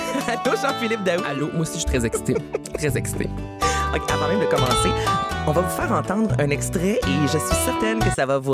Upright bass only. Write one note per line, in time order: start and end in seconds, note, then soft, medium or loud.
2.89 3.40 G1 loud
3.62 3.96 D2 loud
4.09 4.27 G1 medium
4.59 5.10 A1 loud
5.31 5.66 E2 medium
5.80 5.98 A1 medium
6.29 6.80 B1 loud
7.03 7.37 F#2 medium
7.51 7.68 E2 medium
8.00 8.15 A1 loud